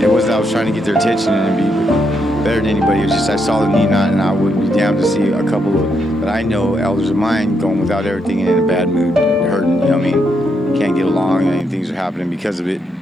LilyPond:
<<
  \new Staff \with { instrumentName = "Felt piano" } { \time 3/4 \key f \major \tempo 4 = 95 c''4. f''8 e''4 | d''4. g''8 f''4 | d''4. c''8 bes'4 | g'2~ g'8 r8 |
r4 a'4 d''4 | des''8 aes'2 r8 | }
  \new Staff \with { instrumentName = "Felt piano" } { \time 3/4 \key f \major a,16 e'16 a16 e'16 e16 e'16 a16 e'8 a16 e16 e'16 | d,16 a16 d16 f'16 a,16 a16 d16 f'8 a16 d16 f'16 | g,16 bes16 d16 f'16 g16 bes16 d16 f'8 bes16 d16 f'16 | ees,16 bes16 ees16 ees'16 bes,16 bes16 ees16 ees'8 bes16 ees16 ees'16 |
\tuplet 3/2 { f,8 a8 bes8 a8 f8 c'8 a8 f8 c'8 } | \tuplet 3/2 { des8 ees'8 f'8 ees'8 des'8 f'8 ees'8 des'8 f'8 } | }
>>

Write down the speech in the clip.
It wasn't that I was trying to get their attention and be better than anybody. It was just I saw the need not, and I would be down to see a couple of that I know elders of mine going without everything and in a bad mood, hurting. You know I mean? Can't get along, and things are happening because of it,